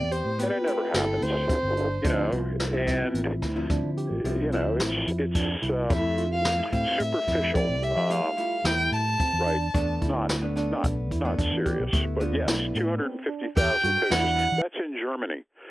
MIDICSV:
0, 0, Header, 1, 6, 480
1, 0, Start_track
1, 0, Tempo, 550459
1, 1784, Time_signature, 7, 2, 24, 8
1, 7542, Tempo, 545951
1, 12789, End_track
2, 0, Start_track
2, 0, Title_t, "Violin"
2, 0, Program_c, 0, 40
2, 0, Note_on_c, 0, 74, 76
2, 105, Note_on_c, 0, 72, 76
2, 118, Note_off_c, 0, 74, 0
2, 345, Note_on_c, 0, 71, 75
2, 358, Note_off_c, 0, 72, 0
2, 828, Note_on_c, 0, 69, 79
2, 841, Note_off_c, 0, 71, 0
2, 1068, Note_on_c, 0, 72, 84
2, 1081, Note_off_c, 0, 69, 0
2, 2027, Note_off_c, 0, 72, 0
2, 5153, Note_on_c, 0, 76, 72
2, 5485, Note_off_c, 0, 76, 0
2, 5513, Note_on_c, 0, 77, 81
2, 5844, Note_off_c, 0, 77, 0
2, 5869, Note_on_c, 0, 77, 81
2, 6109, Note_on_c, 0, 76, 81
2, 6122, Note_off_c, 0, 77, 0
2, 6586, Note_off_c, 0, 76, 0
2, 6591, Note_on_c, 0, 74, 75
2, 6832, Note_on_c, 0, 76, 83
2, 6845, Note_off_c, 0, 74, 0
2, 7067, Note_on_c, 0, 77, 80
2, 7080, Note_off_c, 0, 76, 0
2, 7552, Note_on_c, 0, 79, 92
2, 7565, Note_off_c, 0, 77, 0
2, 7788, Note_off_c, 0, 79, 0
2, 7794, Note_on_c, 0, 81, 96
2, 8717, Note_off_c, 0, 81, 0
2, 11868, Note_on_c, 0, 79, 96
2, 12343, Note_on_c, 0, 78, 98
2, 12356, Note_off_c, 0, 79, 0
2, 12789, Note_off_c, 0, 78, 0
2, 12789, End_track
3, 0, Start_track
3, 0, Title_t, "Tine electric piano"
3, 0, Program_c, 1, 4
3, 101, Note_on_c, 1, 67, 63
3, 430, Note_off_c, 1, 67, 0
3, 580, Note_on_c, 1, 65, 65
3, 745, Note_off_c, 1, 65, 0
3, 823, Note_on_c, 1, 64, 73
3, 1151, Note_off_c, 1, 64, 0
3, 1302, Note_on_c, 1, 60, 70
3, 1467, Note_off_c, 1, 60, 0
3, 1542, Note_on_c, 1, 62, 61
3, 1707, Note_off_c, 1, 62, 0
3, 1785, Note_on_c, 1, 62, 77
3, 1949, Note_off_c, 1, 62, 0
3, 2025, Note_on_c, 1, 65, 62
3, 2353, Note_off_c, 1, 65, 0
3, 2505, Note_on_c, 1, 60, 67
3, 2833, Note_off_c, 1, 60, 0
3, 2985, Note_on_c, 1, 64, 64
3, 3149, Note_off_c, 1, 64, 0
3, 3226, Note_on_c, 1, 62, 67
3, 3390, Note_off_c, 1, 62, 0
3, 3466, Note_on_c, 1, 67, 67
3, 3794, Note_off_c, 1, 67, 0
3, 3944, Note_on_c, 1, 65, 60
3, 4109, Note_off_c, 1, 65, 0
3, 4185, Note_on_c, 1, 64, 69
3, 4513, Note_off_c, 1, 64, 0
3, 4663, Note_on_c, 1, 62, 63
3, 4828, Note_off_c, 1, 62, 0
3, 4903, Note_on_c, 1, 64, 64
3, 5068, Note_off_c, 1, 64, 0
3, 5142, Note_on_c, 1, 64, 77
3, 5307, Note_off_c, 1, 64, 0
3, 5385, Note_on_c, 1, 65, 68
3, 5713, Note_off_c, 1, 65, 0
3, 5864, Note_on_c, 1, 60, 70
3, 6192, Note_off_c, 1, 60, 0
3, 6344, Note_on_c, 1, 64, 65
3, 6508, Note_off_c, 1, 64, 0
3, 6586, Note_on_c, 1, 60, 76
3, 6749, Note_off_c, 1, 60, 0
3, 6823, Note_on_c, 1, 67, 68
3, 7150, Note_off_c, 1, 67, 0
3, 7300, Note_on_c, 1, 65, 62
3, 7465, Note_off_c, 1, 65, 0
3, 7538, Note_on_c, 1, 64, 72
3, 7869, Note_off_c, 1, 64, 0
3, 8024, Note_on_c, 1, 60, 68
3, 8189, Note_off_c, 1, 60, 0
3, 8261, Note_on_c, 1, 62, 68
3, 8427, Note_off_c, 1, 62, 0
3, 8501, Note_on_c, 1, 62, 73
3, 8667, Note_off_c, 1, 62, 0
3, 8742, Note_on_c, 1, 64, 65
3, 9073, Note_off_c, 1, 64, 0
3, 9226, Note_on_c, 1, 62, 65
3, 9555, Note_off_c, 1, 62, 0
3, 9708, Note_on_c, 1, 64, 64
3, 9873, Note_off_c, 1, 64, 0
3, 9947, Note_on_c, 1, 62, 68
3, 10112, Note_off_c, 1, 62, 0
3, 10186, Note_on_c, 1, 67, 68
3, 10515, Note_off_c, 1, 67, 0
3, 10666, Note_on_c, 1, 65, 59
3, 10831, Note_off_c, 1, 65, 0
3, 10903, Note_on_c, 1, 64, 67
3, 11233, Note_off_c, 1, 64, 0
3, 11382, Note_on_c, 1, 60, 63
3, 11548, Note_off_c, 1, 60, 0
3, 11621, Note_on_c, 1, 62, 62
3, 11787, Note_off_c, 1, 62, 0
3, 11860, Note_on_c, 1, 67, 79
3, 12026, Note_off_c, 1, 67, 0
3, 12102, Note_on_c, 1, 66, 69
3, 12267, Note_off_c, 1, 66, 0
3, 12341, Note_on_c, 1, 64, 82
3, 12669, Note_off_c, 1, 64, 0
3, 12789, End_track
4, 0, Start_track
4, 0, Title_t, "Hollow-body jazz guitar"
4, 0, Program_c, 2, 26
4, 0, Note_on_c, 2, 59, 58
4, 0, Note_on_c, 2, 60, 56
4, 0, Note_on_c, 2, 67, 73
4, 258, Note_off_c, 2, 59, 0
4, 258, Note_off_c, 2, 60, 0
4, 259, Note_off_c, 2, 67, 0
4, 335, Note_on_c, 2, 59, 67
4, 340, Note_on_c, 2, 60, 54
4, 346, Note_on_c, 2, 67, 58
4, 547, Note_off_c, 2, 59, 0
4, 548, Note_off_c, 2, 60, 0
4, 548, Note_off_c, 2, 67, 0
4, 574, Note_on_c, 2, 67, 71
4, 579, Note_on_c, 2, 60, 50
4, 583, Note_on_c, 2, 57, 59
4, 1410, Note_off_c, 2, 57, 0
4, 1410, Note_off_c, 2, 60, 0
4, 1410, Note_off_c, 2, 67, 0
4, 1780, Note_on_c, 2, 53, 69
4, 1784, Note_on_c, 2, 60, 51
4, 1788, Note_on_c, 2, 64, 66
4, 2302, Note_off_c, 2, 53, 0
4, 2302, Note_off_c, 2, 60, 0
4, 2302, Note_off_c, 2, 64, 0
4, 2380, Note_on_c, 2, 64, 79
4, 2387, Note_on_c, 2, 60, 59
4, 2391, Note_on_c, 2, 53, 65
4, 2488, Note_off_c, 2, 53, 0
4, 2488, Note_off_c, 2, 64, 0
4, 2489, Note_off_c, 2, 60, 0
4, 2502, Note_on_c, 2, 64, 84
4, 2508, Note_on_c, 2, 60, 64
4, 2513, Note_on_c, 2, 53, 64
4, 3024, Note_off_c, 2, 53, 0
4, 3024, Note_off_c, 2, 60, 0
4, 3024, Note_off_c, 2, 64, 0
4, 3102, Note_on_c, 2, 64, 90
4, 3107, Note_on_c, 2, 60, 74
4, 3113, Note_on_c, 2, 53, 78
4, 3624, Note_off_c, 2, 60, 0
4, 3624, Note_off_c, 2, 64, 0
4, 3625, Note_off_c, 2, 53, 0
4, 3704, Note_on_c, 2, 53, 72
4, 3710, Note_on_c, 2, 60, 69
4, 3713, Note_on_c, 2, 64, 77
4, 3914, Note_off_c, 2, 53, 0
4, 3914, Note_off_c, 2, 64, 0
4, 3915, Note_off_c, 2, 60, 0
4, 3951, Note_on_c, 2, 53, 78
4, 3953, Note_on_c, 2, 60, 60
4, 3953, Note_on_c, 2, 64, 95
4, 4777, Note_off_c, 2, 60, 0
4, 4778, Note_off_c, 2, 53, 0
4, 4779, Note_off_c, 2, 64, 0
4, 5143, Note_on_c, 2, 55, 61
4, 5150, Note_on_c, 2, 57, 50
4, 5156, Note_on_c, 2, 64, 56
4, 5664, Note_off_c, 2, 55, 0
4, 5665, Note_off_c, 2, 57, 0
4, 5665, Note_off_c, 2, 64, 0
4, 5745, Note_on_c, 2, 64, 66
4, 5748, Note_on_c, 2, 57, 52
4, 5754, Note_on_c, 2, 55, 54
4, 5850, Note_off_c, 2, 57, 0
4, 5850, Note_off_c, 2, 64, 0
4, 5851, Note_off_c, 2, 55, 0
4, 5861, Note_on_c, 2, 64, 74
4, 5867, Note_on_c, 2, 57, 62
4, 5870, Note_on_c, 2, 55, 59
4, 6382, Note_off_c, 2, 55, 0
4, 6382, Note_off_c, 2, 64, 0
4, 6383, Note_off_c, 2, 57, 0
4, 6462, Note_on_c, 2, 64, 81
4, 6466, Note_on_c, 2, 57, 59
4, 6468, Note_on_c, 2, 55, 65
4, 6980, Note_off_c, 2, 55, 0
4, 6982, Note_off_c, 2, 57, 0
4, 6982, Note_off_c, 2, 64, 0
4, 7056, Note_on_c, 2, 55, 70
4, 7062, Note_on_c, 2, 57, 52
4, 7067, Note_on_c, 2, 64, 63
4, 7268, Note_off_c, 2, 55, 0
4, 7269, Note_off_c, 2, 57, 0
4, 7269, Note_off_c, 2, 64, 0
4, 7296, Note_on_c, 2, 64, 73
4, 7303, Note_on_c, 2, 57, 55
4, 7306, Note_on_c, 2, 55, 61
4, 8132, Note_off_c, 2, 55, 0
4, 8132, Note_off_c, 2, 64, 0
4, 8133, Note_off_c, 2, 57, 0
4, 8502, Note_on_c, 2, 57, 57
4, 8505, Note_on_c, 2, 62, 79
4, 8510, Note_on_c, 2, 59, 58
4, 9024, Note_off_c, 2, 59, 0
4, 9025, Note_off_c, 2, 62, 0
4, 9026, Note_off_c, 2, 57, 0
4, 9096, Note_on_c, 2, 59, 65
4, 9102, Note_on_c, 2, 62, 74
4, 9106, Note_on_c, 2, 57, 60
4, 9208, Note_off_c, 2, 57, 0
4, 9208, Note_off_c, 2, 59, 0
4, 9208, Note_off_c, 2, 62, 0
4, 9219, Note_on_c, 2, 59, 76
4, 9225, Note_on_c, 2, 62, 82
4, 9227, Note_on_c, 2, 57, 72
4, 9744, Note_off_c, 2, 57, 0
4, 9744, Note_off_c, 2, 59, 0
4, 9745, Note_off_c, 2, 62, 0
4, 9828, Note_on_c, 2, 59, 79
4, 9829, Note_on_c, 2, 62, 85
4, 9835, Note_on_c, 2, 57, 71
4, 10347, Note_off_c, 2, 62, 0
4, 10348, Note_off_c, 2, 57, 0
4, 10348, Note_off_c, 2, 59, 0
4, 10422, Note_on_c, 2, 57, 74
4, 10427, Note_on_c, 2, 59, 59
4, 10430, Note_on_c, 2, 64, 66
4, 10634, Note_off_c, 2, 57, 0
4, 10635, Note_off_c, 2, 59, 0
4, 10635, Note_off_c, 2, 64, 0
4, 10662, Note_on_c, 2, 59, 69
4, 10665, Note_on_c, 2, 62, 79
4, 10672, Note_on_c, 2, 57, 58
4, 11495, Note_off_c, 2, 57, 0
4, 11495, Note_off_c, 2, 59, 0
4, 11495, Note_off_c, 2, 62, 0
4, 12337, Note_on_c, 2, 55, 72
4, 12343, Note_on_c, 2, 62, 59
4, 12349, Note_on_c, 2, 66, 70
4, 12446, Note_off_c, 2, 55, 0
4, 12447, Note_off_c, 2, 62, 0
4, 12448, Note_off_c, 2, 66, 0
4, 12460, Note_on_c, 2, 66, 69
4, 12466, Note_on_c, 2, 62, 53
4, 12472, Note_on_c, 2, 55, 57
4, 12789, Note_off_c, 2, 55, 0
4, 12789, Note_off_c, 2, 62, 0
4, 12789, Note_off_c, 2, 66, 0
4, 12789, End_track
5, 0, Start_track
5, 0, Title_t, "Fingered electric bass"
5, 0, Program_c, 3, 33
5, 0, Note_on_c, 3, 40, 64
5, 184, Note_off_c, 3, 40, 0
5, 219, Note_on_c, 3, 45, 67
5, 424, Note_off_c, 3, 45, 0
5, 822, Note_on_c, 3, 31, 82
5, 1026, Note_off_c, 3, 31, 0
5, 1064, Note_on_c, 3, 38, 79
5, 1267, Note_off_c, 3, 38, 0
5, 1420, Note_on_c, 3, 31, 75
5, 1727, Note_off_c, 3, 31, 0
5, 1783, Note_on_c, 3, 38, 81
5, 1987, Note_off_c, 3, 38, 0
5, 2019, Note_on_c, 3, 36, 76
5, 2632, Note_off_c, 3, 36, 0
5, 2740, Note_on_c, 3, 33, 74
5, 2983, Note_off_c, 3, 33, 0
5, 2983, Note_on_c, 3, 38, 80
5, 3187, Note_off_c, 3, 38, 0
5, 3224, Note_on_c, 3, 38, 78
5, 3326, Note_off_c, 3, 38, 0
5, 3341, Note_on_c, 3, 50, 70
5, 3546, Note_off_c, 3, 50, 0
5, 3582, Note_on_c, 3, 33, 78
5, 3685, Note_off_c, 3, 33, 0
5, 3699, Note_on_c, 3, 36, 78
5, 4063, Note_off_c, 3, 36, 0
5, 4063, Note_on_c, 3, 38, 72
5, 4183, Note_off_c, 3, 38, 0
5, 4183, Note_on_c, 3, 33, 84
5, 4388, Note_off_c, 3, 33, 0
5, 4425, Note_on_c, 3, 41, 88
5, 4832, Note_off_c, 3, 41, 0
5, 4904, Note_on_c, 3, 36, 72
5, 5108, Note_off_c, 3, 36, 0
5, 5147, Note_on_c, 3, 41, 84
5, 5756, Note_off_c, 3, 41, 0
5, 5865, Note_on_c, 3, 45, 73
5, 5967, Note_off_c, 3, 45, 0
5, 6105, Note_on_c, 3, 45, 78
5, 6207, Note_off_c, 3, 45, 0
5, 6344, Note_on_c, 3, 41, 81
5, 6547, Note_off_c, 3, 41, 0
5, 6585, Note_on_c, 3, 53, 76
5, 6707, Note_on_c, 3, 36, 64
5, 6720, Note_off_c, 3, 53, 0
5, 6909, Note_off_c, 3, 36, 0
5, 6944, Note_on_c, 3, 53, 70
5, 7147, Note_off_c, 3, 53, 0
5, 7536, Note_on_c, 3, 40, 83
5, 7743, Note_off_c, 3, 40, 0
5, 7777, Note_on_c, 3, 45, 86
5, 7984, Note_off_c, 3, 45, 0
5, 8141, Note_on_c, 3, 40, 76
5, 8449, Note_off_c, 3, 40, 0
5, 8505, Note_on_c, 3, 40, 82
5, 8709, Note_off_c, 3, 40, 0
5, 8746, Note_on_c, 3, 38, 70
5, 9358, Note_off_c, 3, 38, 0
5, 9466, Note_on_c, 3, 35, 87
5, 9707, Note_off_c, 3, 35, 0
5, 9707, Note_on_c, 3, 40, 73
5, 9911, Note_off_c, 3, 40, 0
5, 9946, Note_on_c, 3, 40, 79
5, 10049, Note_off_c, 3, 40, 0
5, 10066, Note_on_c, 3, 52, 73
5, 10271, Note_off_c, 3, 52, 0
5, 10305, Note_on_c, 3, 35, 72
5, 10409, Note_off_c, 3, 35, 0
5, 10426, Note_on_c, 3, 38, 81
5, 10789, Note_off_c, 3, 38, 0
5, 10789, Note_on_c, 3, 40, 68
5, 10908, Note_off_c, 3, 40, 0
5, 10908, Note_on_c, 3, 35, 81
5, 11111, Note_off_c, 3, 35, 0
5, 11148, Note_on_c, 3, 45, 72
5, 11352, Note_off_c, 3, 45, 0
5, 11866, Note_on_c, 3, 40, 77
5, 11968, Note_off_c, 3, 40, 0
5, 12104, Note_on_c, 3, 43, 83
5, 12207, Note_off_c, 3, 43, 0
5, 12345, Note_on_c, 3, 40, 86
5, 12649, Note_off_c, 3, 40, 0
5, 12704, Note_on_c, 3, 52, 80
5, 12789, Note_off_c, 3, 52, 0
5, 12789, End_track
6, 0, Start_track
6, 0, Title_t, "Drums"
6, 102, Note_on_c, 9, 42, 57
6, 189, Note_off_c, 9, 42, 0
6, 341, Note_on_c, 9, 38, 31
6, 341, Note_on_c, 9, 42, 75
6, 429, Note_off_c, 9, 38, 0
6, 429, Note_off_c, 9, 42, 0
6, 585, Note_on_c, 9, 42, 51
6, 672, Note_off_c, 9, 42, 0
6, 821, Note_on_c, 9, 38, 91
6, 821, Note_on_c, 9, 42, 66
6, 908, Note_off_c, 9, 38, 0
6, 908, Note_off_c, 9, 42, 0
6, 1064, Note_on_c, 9, 42, 54
6, 1151, Note_off_c, 9, 42, 0
6, 1302, Note_on_c, 9, 42, 71
6, 1303, Note_on_c, 9, 36, 88
6, 1389, Note_off_c, 9, 42, 0
6, 1390, Note_off_c, 9, 36, 0
6, 1542, Note_on_c, 9, 42, 48
6, 1630, Note_off_c, 9, 42, 0
6, 1784, Note_on_c, 9, 36, 92
6, 1784, Note_on_c, 9, 42, 78
6, 1871, Note_off_c, 9, 42, 0
6, 1872, Note_off_c, 9, 36, 0
6, 2024, Note_on_c, 9, 42, 47
6, 2111, Note_off_c, 9, 42, 0
6, 2265, Note_on_c, 9, 38, 85
6, 2265, Note_on_c, 9, 42, 65
6, 2352, Note_off_c, 9, 38, 0
6, 2352, Note_off_c, 9, 42, 0
6, 2504, Note_on_c, 9, 38, 31
6, 2504, Note_on_c, 9, 42, 52
6, 2505, Note_on_c, 9, 36, 59
6, 2591, Note_off_c, 9, 38, 0
6, 2591, Note_off_c, 9, 42, 0
6, 2592, Note_off_c, 9, 36, 0
6, 2743, Note_on_c, 9, 42, 70
6, 2830, Note_off_c, 9, 42, 0
6, 2982, Note_on_c, 9, 38, 30
6, 2982, Note_on_c, 9, 42, 49
6, 2985, Note_on_c, 9, 36, 67
6, 3070, Note_off_c, 9, 38, 0
6, 3070, Note_off_c, 9, 42, 0
6, 3072, Note_off_c, 9, 36, 0
6, 3225, Note_on_c, 9, 38, 29
6, 3225, Note_on_c, 9, 42, 60
6, 3226, Note_on_c, 9, 36, 88
6, 3312, Note_off_c, 9, 38, 0
6, 3312, Note_off_c, 9, 42, 0
6, 3313, Note_off_c, 9, 36, 0
6, 3465, Note_on_c, 9, 42, 51
6, 3552, Note_off_c, 9, 42, 0
6, 3704, Note_on_c, 9, 42, 71
6, 3791, Note_off_c, 9, 42, 0
6, 3942, Note_on_c, 9, 42, 48
6, 4029, Note_off_c, 9, 42, 0
6, 4184, Note_on_c, 9, 38, 92
6, 4184, Note_on_c, 9, 42, 70
6, 4271, Note_off_c, 9, 38, 0
6, 4271, Note_off_c, 9, 42, 0
6, 4424, Note_on_c, 9, 42, 54
6, 4512, Note_off_c, 9, 42, 0
6, 4663, Note_on_c, 9, 42, 71
6, 4666, Note_on_c, 9, 36, 88
6, 4750, Note_off_c, 9, 42, 0
6, 4753, Note_off_c, 9, 36, 0
6, 4903, Note_on_c, 9, 42, 50
6, 4991, Note_off_c, 9, 42, 0
6, 5146, Note_on_c, 9, 42, 73
6, 5147, Note_on_c, 9, 36, 106
6, 5233, Note_off_c, 9, 42, 0
6, 5234, Note_off_c, 9, 36, 0
6, 5385, Note_on_c, 9, 42, 52
6, 5472, Note_off_c, 9, 42, 0
6, 5623, Note_on_c, 9, 38, 92
6, 5623, Note_on_c, 9, 42, 73
6, 5710, Note_off_c, 9, 38, 0
6, 5710, Note_off_c, 9, 42, 0
6, 5865, Note_on_c, 9, 42, 54
6, 5866, Note_on_c, 9, 36, 68
6, 5952, Note_off_c, 9, 42, 0
6, 5953, Note_off_c, 9, 36, 0
6, 6102, Note_on_c, 9, 42, 72
6, 6189, Note_off_c, 9, 42, 0
6, 6345, Note_on_c, 9, 38, 27
6, 6345, Note_on_c, 9, 42, 54
6, 6346, Note_on_c, 9, 36, 63
6, 6432, Note_off_c, 9, 38, 0
6, 6432, Note_off_c, 9, 42, 0
6, 6433, Note_off_c, 9, 36, 0
6, 6584, Note_on_c, 9, 42, 62
6, 6585, Note_on_c, 9, 36, 90
6, 6671, Note_off_c, 9, 42, 0
6, 6672, Note_off_c, 9, 36, 0
6, 6824, Note_on_c, 9, 42, 53
6, 6911, Note_off_c, 9, 42, 0
6, 7064, Note_on_c, 9, 42, 67
6, 7151, Note_off_c, 9, 42, 0
6, 7303, Note_on_c, 9, 42, 50
6, 7391, Note_off_c, 9, 42, 0
6, 7541, Note_on_c, 9, 38, 95
6, 7541, Note_on_c, 9, 42, 69
6, 7629, Note_off_c, 9, 38, 0
6, 7629, Note_off_c, 9, 42, 0
6, 7783, Note_on_c, 9, 42, 47
6, 7871, Note_off_c, 9, 42, 0
6, 8023, Note_on_c, 9, 42, 69
6, 8024, Note_on_c, 9, 36, 89
6, 8111, Note_off_c, 9, 42, 0
6, 8112, Note_off_c, 9, 36, 0
6, 8266, Note_on_c, 9, 42, 47
6, 8354, Note_off_c, 9, 42, 0
6, 8506, Note_on_c, 9, 36, 99
6, 8507, Note_on_c, 9, 42, 74
6, 8594, Note_off_c, 9, 36, 0
6, 8595, Note_off_c, 9, 42, 0
6, 8745, Note_on_c, 9, 42, 55
6, 8746, Note_on_c, 9, 36, 73
6, 8833, Note_off_c, 9, 42, 0
6, 8834, Note_off_c, 9, 36, 0
6, 8985, Note_on_c, 9, 38, 94
6, 8985, Note_on_c, 9, 42, 73
6, 9073, Note_off_c, 9, 38, 0
6, 9073, Note_off_c, 9, 42, 0
6, 9227, Note_on_c, 9, 38, 33
6, 9227, Note_on_c, 9, 42, 59
6, 9315, Note_off_c, 9, 38, 0
6, 9315, Note_off_c, 9, 42, 0
6, 9468, Note_on_c, 9, 36, 90
6, 9468, Note_on_c, 9, 42, 80
6, 9556, Note_off_c, 9, 36, 0
6, 9556, Note_off_c, 9, 42, 0
6, 9708, Note_on_c, 9, 36, 59
6, 9709, Note_on_c, 9, 42, 57
6, 9796, Note_off_c, 9, 36, 0
6, 9797, Note_off_c, 9, 42, 0
6, 9948, Note_on_c, 9, 36, 84
6, 9948, Note_on_c, 9, 38, 27
6, 9948, Note_on_c, 9, 42, 64
6, 10036, Note_off_c, 9, 36, 0
6, 10036, Note_off_c, 9, 38, 0
6, 10036, Note_off_c, 9, 42, 0
6, 10188, Note_on_c, 9, 36, 64
6, 10188, Note_on_c, 9, 42, 52
6, 10276, Note_off_c, 9, 36, 0
6, 10276, Note_off_c, 9, 42, 0
6, 10426, Note_on_c, 9, 42, 70
6, 10428, Note_on_c, 9, 36, 89
6, 10514, Note_off_c, 9, 42, 0
6, 10516, Note_off_c, 9, 36, 0
6, 10669, Note_on_c, 9, 42, 53
6, 10756, Note_off_c, 9, 42, 0
6, 10907, Note_on_c, 9, 38, 95
6, 10907, Note_on_c, 9, 42, 72
6, 10995, Note_off_c, 9, 38, 0
6, 10995, Note_off_c, 9, 42, 0
6, 11148, Note_on_c, 9, 42, 51
6, 11236, Note_off_c, 9, 42, 0
6, 11867, Note_on_c, 9, 36, 107
6, 11868, Note_on_c, 9, 49, 91
6, 11955, Note_off_c, 9, 36, 0
6, 11956, Note_off_c, 9, 49, 0
6, 12106, Note_on_c, 9, 42, 59
6, 12194, Note_off_c, 9, 42, 0
6, 12346, Note_on_c, 9, 38, 98
6, 12346, Note_on_c, 9, 42, 72
6, 12433, Note_off_c, 9, 38, 0
6, 12433, Note_off_c, 9, 42, 0
6, 12586, Note_on_c, 9, 42, 62
6, 12673, Note_off_c, 9, 42, 0
6, 12789, End_track
0, 0, End_of_file